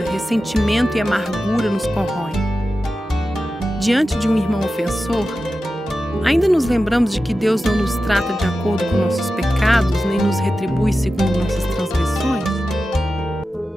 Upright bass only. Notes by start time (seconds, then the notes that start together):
0.05 D#2
0.56 D2
1.32 A1
1.82 G#1
2.33 G1
3.10 D2
3.60 G1
4.10 D#2
4.87 A#1
5.37 D#2
5.88 D2
6.64 A1
7.15 B1
7.65 A#1
8.41 F2
8.91 G2
9.41 C2
10.17 G2
10.68 C2
11.18 G1
11.93 D2
12.43 D2
12.94 D#2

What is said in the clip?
ressentimento e amargura nos corroem. Diante de um irmão ofensor, Ainda nos lembramos de que Deus não nos trata de acordo com nossos pecados, nem nos retribui segundo nossas transgressões?